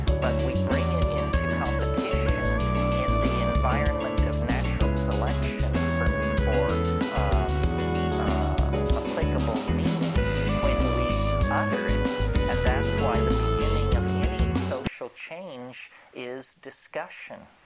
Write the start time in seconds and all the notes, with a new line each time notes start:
0.06 D2 F#3 D4 E4 C#5, muted clean electric guitar stroke, kick, closed hi-hat
0.22 A3 E4 F#4 C#5, snare, closed hi-hat
0.38 A3 E4 F#4 D5, closed hi-hat
0.54 F#2, muted clean electric guitar stroke, closed hi-hat
0.70 E2 A3 E4 F#4 D5, snare
0.86 muted clean electric guitar stroke, closed hi-hat
1.01 D2 F#3 D4 E4 D5, muted clean electric guitar stroke, kick, closed hi-hat
1.18 A3 E4 F#4 C#5, closed hi-hat
1.33 E2 C#5, muted clean electric guitar stroke, kick, closed hi-hat
1.48 F#3 A3 D4 E4 F#4 C#5, closed hi-hat
1.65 C#2 A3 E4 F#4 C#5, closed hi-hat
1.80 A4, muted clean electric guitar stroke, closed hi-hat
1.96 muted clean electric guitar stroke, snare
2.11 C#2 A3 E4 F#4 C#5, closed hi-hat
2.27 B1 A3 D4 E4 A4 B4 C#5, kick, closed hi-hat
2.44 A1, muted clean electric guitar stroke, closed hi-hat
2.59 B1 D5, muted clean electric guitar stroke, closed hi-hat
2.75 D4 E4 A4 C#5, snare, closed hi-hat
2.91 D4 E4 A4 D5, closed hi-hat
3.06 A1 A3 D4 E4 D5, muted clean electric guitar stroke, closed hi-hat
3.21 B1 D4 E4 A4 D5, snare
3.37 muted clean electric guitar stroke, closed hi-hat
3.54 C#2, muted clean electric guitar stroke, kick, closed hi-hat
3.70 A3 D4 E4 A4 C5 C#5, closed hi-hat
3.79 D5
3.86 kick, closed hi-hat
4.00 D4 E4 A4 C#5, closed hi-hat
4.17 D2 D4 E4 A4 C#5, kick, closed hi-hat
4.33 muted clean electric guitar stroke, closed hi-hat
4.49 B1, muted clean electric guitar stroke, snare
4.64 D4 E4 A4 C#5, closed hi-hat
4.80 C#2 G#3 B3 C#4 E4 G#4 B4 C#5, kick, closed hi-hat
4.95 muted clean electric guitar stroke, closed hi-hat
5.11 muted clean electric guitar stroke, closed hi-hat
5.27 B3 E4 G#4 C#5, snare, closed hi-hat
5.42 B3 E4 G#4 E5, closed hi-hat
5.58 C#2, muted clean electric guitar stroke, closed hi-hat
5.74 E2 B3 E4 G#4 C#5 E5, snare
5.89 muted clean electric guitar stroke, closed hi-hat
6.05 D2 G#3 C#4 E4 B4, muted clean electric guitar stroke, kick, closed hi-hat
6.20 B3 E4 G#4 C#5, closed hi-hat
6.37 C#2 B4, muted clean electric guitar stroke, kick, closed hi-hat
6.52 B3 C#4 E4 G#4 B4 C#5, closed hi-hat
6.68 E2 B3 E4 G#4 A4 C#5, closed hi-hat
6.84 muted clean electric guitar stroke, closed hi-hat
7.00 B4, muted clean electric guitar stroke, snare
7.15 C#2 B3 E4 G#4 C#5, closed hi-hat
7.31 C#2 B3 E4 F#4 G#4 C#5, kick, closed hi-hat
7.47 D2, muted clean electric guitar stroke, snare, closed hi-hat
7.62 E2 F#3 D4 E4 G#4, muted clean electric guitar stroke, kick, closed hi-hat
7.78 G#3 D4 F#4 B4, closed hi-hat
7.93 G#3 D4 F#4 C#5, closed hi-hat
8.10 D2 F#3 D4 E4 G#4, closed hi-hat
8.26 D2 G#3 D4 F#4 C#5, snare
8.42 muted clean electric guitar stroke, closed hi-hat
8.58 C#2, muted clean electric guitar stroke, kick, closed hi-hat
8.72 F#3 G#3 D4 E4 F#4 G#4 B4, closed hi-hat
8.90 muted clean electric guitar stroke, kick, snare
9.05 G#3 D4 F#4 B4, snare
9.20 D2 G#3 D4 F#4 B4
9.37 muted clean electric guitar stroke, snare
9.52 muted clean electric guitar stroke, snare
9.68 E2 G#3 D4 F#4 B4
9.83 E3 G#3 D4 F#4 B4, snare
9.99 muted clean electric guitar stroke, snare
10.14 G#1 F#3 G#3 B3 D4 F#4 G#4 B4, kick, crash
10.30 muted clean electric guitar stroke, snare, closed hi-hat
10.46 G#3 D4 F#4 B4 D5, closed hi-hat
10.62 A1 F#3 G#3 B3 D4 E4 F#4 B4, closed hi-hat
10.77 B1, muted clean electric guitar stroke, snare
10.93 muted clean electric guitar stroke, closed hi-hat
11.09 G#1 G#3 D4 F#4 B4, open hi-hat
11.24 muted clean electric guitar stroke, closed hi-hat
11.40 G#2 C#5, muted clean electric guitar stroke, kick, closed hi-hat
11.55 muted clean electric guitar stroke, closed hi-hat
11.71 F#3 G#3 B3 D4 F#4 G#4 B4, closed hi-hat
11.87 G#1 G#3 D4 F#4 B4, closed hi-hat
12.02 muted clean electric guitar stroke, snare
12.18 G#1, muted clean electric guitar stroke, closed hi-hat
12.28 A#4
12.34 F#1 G#3 D4 F#4 B4, kick, open hi-hat
12.38 B4
12.50 E1, muted clean electric guitar stroke, snare, closed hi-hat
12.65 F#1 F#3 A3 E4 G#4 C#5, kick, closed hi-hat
12.81 muted clean electric guitar stroke, snare, closed hi-hat
12.97 A3 E4 G#4 A4 C#5, closed hi-hat
13.12 C#2 F#3 A3 E4 G#4 A4 C#5, closed hi-hat
13.28 A1, muted clean electric guitar stroke, snare
13.44 muted clean electric guitar stroke, closed hi-hat
13.59 F#1 A3 E4 G#4 C#5, open hi-hat
13.75 muted clean electric guitar stroke, closed hi-hat
13.91 F#2 F#4, muted clean electric guitar stroke, kick, closed hi-hat
14.07 muted clean electric guitar stroke, closed hi-hat
14.22 A3 E4 G#4 C#5, kick, closed hi-hat
14.38 E2 A3 E4 G#4 C#5, kick, closed hi-hat
14.54 F#2, muted clean electric guitar stroke, snare
14.69 muted clean electric guitar stroke, closed hi-hat